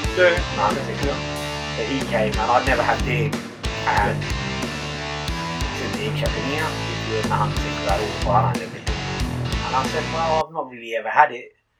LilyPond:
<<
  \new Staff \with { instrumentName = "Distorted electric guitar" } { \clef bass \time 4/4 \key g \major \tempo 4 = 92 <a e' a'>8 <c g c'>8 <c g>8 <d a d'>4. <c g>8 <g d' g'>8 | <g, d g>8 <g, d>8 r8 <a, e a>8 <g, d>8 <c g c'>8 <d a d'>4 | <e b e'>8 <g, d g>8 <g, d>8 <a, e a>4. <g, d>8 <d a d'>8 | <e, b, e>8 <e, b,>8 r8 <fis, cis fis>8 <e, b,>8 <a, e a>8 <b, fis b>4 | }
  \new Staff \with { instrumentName = "Picked electric bass" } { \clef bass \time 4/4 \key g \major a,8 c,8 c,8 d,4. c,8 g,8 | g,,8 g,,8 r8 a,,8 g,,8 c,8 d,4 | e,8 g,,8 g,,8 a,,4. g,,8 d,8 | e,,8 e,,8 r8 fis,,8 e,,8 a,,8 b,,4 | }
  \new DrumStaff \with { instrumentName = "Drums" } \drummode { \time 4/4 <hho bd>8 bd8 <hho sn>8 bd8 hho4 <hho sn>8 bd8 | <hho bd>8 bd8 <hho sn>8 bd8 <hho bd>8 bd8 <hho sn>4 | <hho bd>8 bd8 <hho sn>8 bd8 hho4 <hho sn>8 bd8 | <hho bd>8 bd8 <hho sn>8 bd8 <hho bd>8 bd8 <hho sn>4 | }
>>